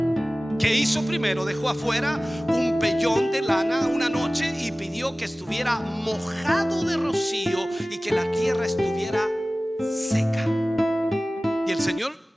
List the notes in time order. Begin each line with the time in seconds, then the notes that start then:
Already playing: E2 B2 E3 G3 E4
0.16 D2 D4
0.50 A3
0.81 D3
1.81 D2
2.16 E2
2.48 E4
2.83 E4
3.15 G4, muted nylon-string guitar stroke
3.48 E4
3.81 D4
4.14 E2 D4
5.47 D2
5.80 E2
6.11 F2
6.48 E4
6.82 E4
7.10 G4, muted nylon-string guitar stroke
7.46 F4
7.80 F4
8.09 F2 A4
8.43 C4
8.78 G4
9.09 A4, muted nylon-string guitar stroke
9.79 C4
10.11 A2
10.46 E4
10.78 E4
11.11 G4, muted nylon-string guitar stroke
11.44 E4
11.79 D4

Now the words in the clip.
¿Qué hizo primero? Dejó afuera un vellón de lana una noche y pidió que estuviera mojado de rocío y que la tierra estuviera seca. Y el Señor